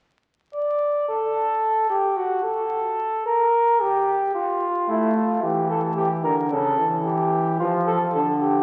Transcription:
0.54 flugelhorn D5
1.09 flugelhorn A4
1.90 flugelhorn G4
2.17 flugelhorn F#4
2.44 flugelhorn A4
3.26 flugelhorn A#4
3.80 flugelhorn G4
4.35 flugelhorn F4
4.89 trombone A3, flugelhorn E4
5.16 flugelhorn F4
5.43 trombone E3, flugelhorn G4
5.70 flugelhorn A4
5.97 flugelhorn G4
6.24 trombone D3, flugelhorn A#4
6.51 trombone C#3, flugelhorn A4
6.79 trombone E3
7.05 flugelhorn G4
7.60 trombone F3, flugelhorn F4
7.87 flugelhorn A4
8.14 trombone D3, flugelhorn A4
8.41 flugelhorn G4

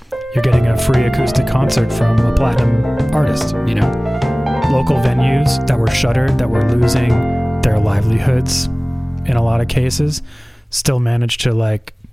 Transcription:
0.12 grand piano C5
0.37 grand piano D5
0.52 fingered electric bass F1, upright piano A3 F4 G4 E5, grand piano E5, cajon bass
0.78 grand piano E5, cajon slap
0.93 fingered electric bass C2, upright piano A3 F4 G4 F5, grand piano F5, cajon bass, cajon slap
1.18 upright piano A3 F4 G4 E5, grand piano F5, cajon slap
1.28 grand piano D#5
1.34 fingered electric bass A1, grand piano E5, cajon bass
1.60 upright piano A3 F4 G4 D5, cajon slap
1.67 grand piano C5
1.77 fingered electric bass A1, cajon slap
1.88 upright piano A3 F4 G4 E5, grand piano E5
2.01 grand piano D5, cajon slap
2.17 fingered electric bass A#1, upright piano A#2 C4 A4 A#4 D5, cajon bass
2.41 grand piano A#4, cajon slap
2.56 fingered electric bass C2, upright piano C4 A4 A#4 D5, grand piano C5, cajon bass, cajon slap
2.83 upright piano C4 A4 A#4 E5, cajon slap
2.97 fingered electric bass D2, upright piano D3, grand piano C5, cajon bass
3.23 upright piano C4 F#4 A#4 D5, grand piano D5, cajon slap
3.41 fingered electric bass A1, cajon slap
3.53 upright piano C4 F#4 A#4 D5
3.66 cajon slap
3.81 fingered electric bass A#1, upright piano A#2 A#3 G4 A4 F5, cajon bass
4.05 grand piano E5, cajon slap
4.14 grand piano F5
4.22 fingered electric bass D2, upright piano A#3 G4 A4 C5, cajon bass, cajon slap
4.46 upright piano A#3 G4 A4 B4, grand piano G5, cajon slap
4.54 upright piano C5, grand piano A#5
4.62 fingered electric bass E2, grand piano A5, cajon bass
4.88 upright piano A#3 G4 A4 D5, cajon slap
4.95 grand piano G5
5.05 fingered electric bass B1, cajon slap
5.17 upright piano A#3 G4 A4 F5, grand piano G5
5.29 grand piano F5, cajon slap
5.46 fingered electric bass C2, upright piano C3 C4 G4 A#4 F5, cajon bass
5.72 cajon slap
5.87 fingered electric bass G1, upright piano C5 F5, cajon bass, cajon slap
6.13 upright piano D5 G5, cajon slap
6.28 fingered electric bass C2, upright piano C3, cajon bass
6.53 upright piano C4 F4 A#4 D5, cajon slap
6.61 cajon slap
6.69 fingered electric bass E1, cajon slap
6.81 upright piano C4 F4 A#4 E5, cajon bass
6.95 cajon slap
6.96 cajon slap
7.07 fingered electric bass F1, upright piano F2 A3 F4, grand piano F5, cajon bass
7.12 upright piano G4 F5

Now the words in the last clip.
you're getting a free acoustic concert from a platinum artist you know local venues that were shuttered that were losing their livelihoods in a lot of cases still managed to like